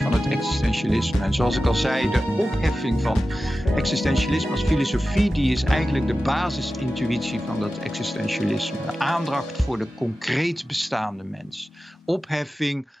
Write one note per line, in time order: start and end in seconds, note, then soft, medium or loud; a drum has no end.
0.00 1.38 C#3 medium
0.00 0.10 C#3 medium
0.00 1.36 E3 medium
0.00 1.38 E3 medium
0.00 1.36 G#3 medium
0.00 1.36 B3 medium
0.00 1.38 B3 medium
0.00 1.40 D#4 medium
0.00 0.14 E4 medium
0.00 1.11 G#4 loud
0.00 0.14 G#4 medium
0.00 0.14 B4 medium
0.00 1.11 G#5 loud
0.00 closed hi-hat soft
0.14 kick loud
0.14 snare loud
0.14 clap medium
0.26 0.35 C#3 loud
0.26 muted clean electric guitar stroke soft
0.26 closed hi-hat soft
0.38 0.55 E4 medium
0.38 0.51 G#4 medium
0.38 0.50 B4 loud
0.38 open hi-hat medium
0.51 0.69 C#2 medium
0.51 muted clean electric guitar stroke soft
0.51 closed hi-hat soft
0.64 kick loud
0.64 clap medium
0.64 closed hi-hat medium
0.76 muted clean electric guitar stroke soft
0.76 closed hi-hat soft
0.89 1.07 E2 medium
0.89 1.06 E4 medium
0.89 1.01 G#4 medium
0.89 1.01 B4 medium
0.89 open hi-hat medium
1.02 muted clean electric guitar stroke soft
1.02 closed hi-hat soft
1.14 1.31 E4 medium
1.14 1.27 G#4 loud
1.14 1.26 B4 medium
1.14 kick loud
1.14 snare loud
1.14 clap loud
1.27 1.36 C#2 medium
1.27 muted clean electric guitar stroke medium
1.27 closed hi-hat soft
1.38 1.49 G#1 loud
1.38 3.65 C3 medium
1.38 3.37 F#3 medium
1.38 3.37 A#3 medium
1.38 3.65 A#3 medium
1.38 3.38 C4 medium
1.38 3.38 D#4 medium
1.38 5.65 F#4 medium
1.38 3.37 A#4 loud
1.38 3.37 A#5 loud
1.38 muted clean electric guitar stroke soft
1.38 open hi-hat medium
1.53 1.62 G1 medium
1.53 1.64 C4 soft
1.53 1.65 F#4 medium
1.53 1.65 A#4 medium
1.53 closed hi-hat soft
1.64 1.83 G#1 loud
1.64 1.88 C4 medium
1.64 1.89 F#4 loud
1.64 1.89 A#4 loud
1.64 kick loud
1.64 closed hi-hat medium
1.78 closed hi-hat medium
1.90 muted clean electric guitar stroke soft
1.90 open hi-hat medium
2.02 2.12 G#2 medium
2.02 2.16 C4 medium
2.02 2.16 F#4 medium
2.02 2.16 A#4 medium
2.02 closed hi-hat soft
2.15 muted fingered electric bass stroke soft
2.15 kick loud
2.15 snare loud
2.15 clap medium
2.28 2.37 G#2 loud
2.28 muted clean electric guitar stroke soft
2.28 closed hi-hat soft
2.41 2.57 C4 medium
2.41 2.54 F#4 medium
2.41 2.53 A#4 loud
2.41 open hi-hat medium
2.53 2.62 G#1 medium
2.53 muted clean electric guitar stroke soft
2.53 closed hi-hat medium
2.66 2.82 C4 medium
2.66 2.79 F#4 medium
2.66 2.78 A#4 medium
2.66 kick loud
2.66 clap medium
2.66 closed hi-hat medium
2.79 muted clean electric guitar stroke medium
2.79 closed hi-hat soft
2.91 3.09 C2 loud
2.91 muted clean electric guitar stroke soft
2.91 open hi-hat medium
3.04 3.16 C4 medium
3.04 3.16 F#4 medium
3.04 3.17 A#4 medium
3.04 snare soft
3.04 closed hi-hat soft
3.16 3.34 G#1 medium
3.16 muted clean electric guitar stroke soft
3.16 kick loud
3.16 snare loud
3.16 clap loud
3.30 3.42 C4 medium
3.30 3.42 F#4 medium
3.30 3.43 A#4 medium
3.30 closed hi-hat soft
3.42 3.60 D#1 medium
3.42 3.55 C4 medium
3.42 3.55 F#4 medium
3.42 3.55 A#4 medium
3.42 open hi-hat medium
3.55 muted clean electric guitar stroke soft
3.55 closed hi-hat soft
3.65 3.85 E1 loud
3.65 5.67 D#3 medium
3.65 5.64 F#3 medium
3.65 5.64 G#3 medium
3.65 5.67 G#3 medium
3.65 5.65 B3 medium
3.65 5.66 D#4 medium
3.65 3.90 F#4 medium
3.65 3.91 G#4 medium
3.65 5.40 B4 loud
3.65 3.91 D#5 loud
3.65 5.40 B5 loud
3.65 kick loud
3.65 closed hi-hat medium
3.80 closed hi-hat soft
3.93 open hi-hat medium
4.04 4.14 E2 loud
4.04 4.19 F#4 medium
4.04 4.18 G#4 medium
4.04 4.18 D#5 medium
4.04 closed hi-hat soft
4.18 kick medium
4.18 snare loud
4.18 clap medium
4.30 4.39 E2 loud
4.30 muted clean electric guitar stroke soft
4.30 closed hi-hat soft
4.43 4.59 F#4 medium
4.43 4.56 G#4 medium
4.43 4.55 D#5 loud
4.43 open hi-hat medium
4.55 4.74 F#1 medium
4.55 muted clean electric guitar stroke soft
4.55 closed hi-hat soft
4.68 4.84 F#4 medium
4.68 4.81 G#4 medium
4.68 4.80 D#5 medium
4.68 kick loud
4.68 clap medium
4.68 closed hi-hat medium
4.80 muted clean electric guitar stroke soft
4.80 closed hi-hat soft
4.93 5.11 G#1 medium
4.93 muted clean electric guitar stroke soft
4.93 open hi-hat medium
5.05 5.18 F#4 soft
5.05 5.18 G#4 medium
5.05 5.18 D#5 medium
5.05 snare soft
5.05 closed hi-hat soft
5.18 muted clean electric guitar stroke soft
5.18 kick loud
5.18 snare loud
5.18 clap loud
5.31 5.40 F#1 medium
5.31 muted clean electric guitar stroke soft
5.31 closed hi-hat soft
5.43 5.52 B1 medium
5.43 open hi-hat medium
5.56 5.65 C2 medium
5.56 muted clean electric guitar stroke soft
5.56 closed hi-hat soft
5.66 9.65 C#2 loud
5.66 9.64 E3 medium
5.66 9.65 G#3 medium
5.66 9.66 C#4 medium
5.66 9.69 E4 medium
5.66 9.65 E4 medium
5.66 9.66 B4 medium
5.66 9.65 C#5 medium
5.66 9.65 G#5 medium
5.66 kick loud
5.66 clap medium
5.66 crash medium
5.70 9.66 E3 medium
5.70 9.66 B3 medium
5.70 9.67 D#4 medium
5.70 9.71 G#4 medium
5.70 9.72 B4 medium
5.93 crash soft
6.02 ride soft
6.10 crash soft
6.19 ride medium
6.27 crash medium
6.36 ride soft
6.45 crash medium
6.53 ride medium
6.62 crash medium
6.71 ride medium
6.79 crash medium
6.88 ride medium
6.96 crash medium
7.05 ride medium
7.13 crash medium
7.22 ride medium
7.30 crash medium
7.39 ride medium
7.47 crash medium
7.55 ride medium
7.63 crash medium
7.72 ride medium
7.80 crash medium
7.89 ride medium
7.97 crash medium
8.06 ride medium
8.15 crash medium
8.23 ride medium
8.32 crash medium
8.40 ride medium
8.49 crash medium
8.57 ride medium
8.66 crash medium
8.75 ride medium
8.83 crash medium
8.91 ride medium
8.99 crash medium
9.08 ride medium
9.17 crash medium
9.25 ride medium
9.34 crash loud
9.59 kick loud
9.59 crash loud